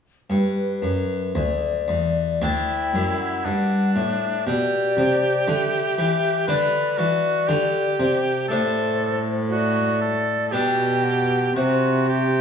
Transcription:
0.30 harpsichord G2, cello G2, flute B4
0.82 harpsichord F#2, cello F#2
1.35 harpsichord D2, cello D2, flute D5
1.88 harpsichord E2, cello E2
2.42 harpsichord D2 D4 D5, cello D2, oboe E4, flute G5
2.94 cello F#2, harpsichord F#2
3.20 flute F#5
3.45 cello G2, harpsichord G2, oboe D4
3.95 harpsichord A2, cello A2, flute E5
4.47 harpsichord B2, cello B2, oboe G4, flute D5
4.98 cello C3, harpsichord C3
5.48 harpsichord D3, cello D3, flute E5
5.98 cello E3, harpsichord E3
6.48 harpsichord D3 D4 D5, cello D3, oboe B4, flute D5
6.98 harpsichord E3, cello E3, oboe F#4
7.48 harpsichord D3, cello D3, oboe G4
8.00 cello C3, harpsichord C3
8.49 harpsichord A2 D4 D5, cello A2, oboe A4, flute C5
9.51 oboe F#4, flute D5
10.01 oboe A4
10.52 harpsichord B2 D4 D5, cello B2, oboe G4, flute G5
11.03 flute F#5
11.56 cello C3, harpsichord C3, oboe F#4, flute E5
12.08 oboe G4

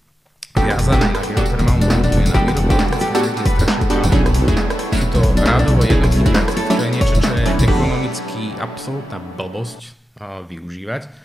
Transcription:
0.57 wobble bass E1, analog synth pad G3 B3 A4 F#5, synth stab B3 D4 F#4 G4 A4, nylon-string guitar G4, kick, tambourine
0.70 cross-stick, closed hi-hat, tambourine
0.79 open hi-hat
0.92 wobble bass A1, synth stab B3 D4 F#4 G4 A4, nylon-string guitar G4, kick, closed hi-hat, tambourine
1.01 snare, tambourine
1.15 cross-stick, closed hi-hat, tambourine
1.23 cross-stick, open hi-hat
1.37 synth stab B3 D4 F#4 G4 A4, kick, closed hi-hat, tambourine
1.46 tambourine
1.59 wobble bass E1, closed hi-hat, tambourine
1.68 wobble bass E1, kick, open hi-hat
1.81 nylon-string guitar D4, closed hi-hat, tambourine
1.90 snare, tambourine
2.04 nylon-string guitar D4, closed hi-hat, tambourine
2.12 wobble bass E1, open hi-hat
2.26 closed hi-hat, tambourine
2.34 wobble bass E1, synth stab B3 D4 F#4 G4 A4, nylon-string guitar G4, kick, tambourine
2.48 cross-stick, closed hi-hat, tambourine
2.57 open hi-hat
2.70 wobble bass A1, synth stab B3 D4 F#4 G4 A4, nylon-string guitar G4, kick, closed hi-hat, tambourine
2.79 snare, tambourine
2.93 cross-stick, closed hi-hat, tambourine
3.01 nylon-string guitar G4, open hi-hat
3.15 synth stab B3 D4 F#4 G4 A4, closed hi-hat, tambourine
3.23 tambourine
3.37 closed hi-hat, tambourine
3.46 nylon-string guitar B4, kick, open hi-hat
3.59 wobble bass E2, closed hi-hat, tambourine
3.68 snare, tambourine
3.81 kick, closed hi-hat, tambourine
3.90 synth stab B3 D4 F#4 G4 A4, open hi-hat
4.04 wobble bass E1, closed hi-hat, tambourine
4.12 wobble bass B1, synth stab F#3 A3 C#4 D4 E4, analog synth pad E4 C#5, nylon-string guitar G#4, kick, tambourine
4.26 cross-stick, closed hi-hat, tambourine
4.34 open hi-hat
4.48 wobble bass E2, synth stab F#3 A3 C#4 D4 E4, nylon-string guitar G#4, kick, closed hi-hat, tambourine
4.57 snare, tambourine
4.70 cross-stick, closed hi-hat, tambourine
4.79 cross-stick, open hi-hat
4.92 synth stab F#3 A3 C#4 D4 E4, kick, closed hi-hat, tambourine
5.01 tambourine
5.15 wobble bass B1, closed hi-hat, tambourine
5.23 wobble bass B1, kick, open hi-hat
5.37 nylon-string guitar D4, closed hi-hat, tambourine
5.46 snare, tambourine
5.59 nylon-string guitar D4, closed hi-hat, tambourine
5.68 wobble bass B1, open hi-hat
5.81 closed hi-hat, tambourine
5.90 wobble bass B1, synth stab F#3 A3 C#4 D4 E4, nylon-string guitar G#4, kick, tambourine
6.04 cross-stick, closed hi-hat, tambourine
6.12 open hi-hat
6.26 wobble bass E2, synth stab F#3 A3 C#4 D4 E4, nylon-string guitar G#4, kick, closed hi-hat, tambourine
6.35 snare, tambourine
6.48 cross-stick, closed hi-hat, tambourine
6.56 nylon-string guitar A4, open hi-hat
6.70 synth stab F#3 A3 C#4 D4 E4, closed hi-hat, tambourine
6.79 tambourine
6.93 closed hi-hat, tambourine
7.01 nylon-string guitar C#5, kick, open hi-hat
7.15 wobble bass F#1, closed hi-hat, tambourine
7.24 snare, tambourine
7.37 kick, closed hi-hat, tambourine
7.46 synth stab F#3 A3 C#4 D4 E4, open hi-hat
7.59 wobble bass B1, closed hi-hat, tambourine
7.68 wobble bass E1, synth stab B3 D4 F#4 G4 A4, analog synth pad F#4 G4 A4 D5, nylon-string guitar B4, kick, crash

